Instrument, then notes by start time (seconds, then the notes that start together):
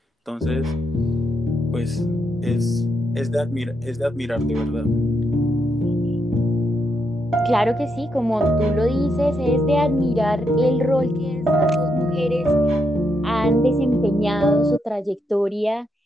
felt piano
0.41 D#2
0.94 A#2
1.46 D#3
1.97 F3
2.46 A#2
4.36 D2
4.85 A#2
5.33 D3
5.81 F3
6.32 A#2
7.33 F5
8.41 D#2 D#5
8.95 F3
9.46 D#3 A#4
9.97 F3
10.47 D#3 A#4
10.99 F3
11.46 D#3 D#5
11.53 F5
11.62 D#5
11.97 F3
12.45 D2 D5
12.95 F3
13.43 D3 A#4
13.92 F3
14.41 D3 D5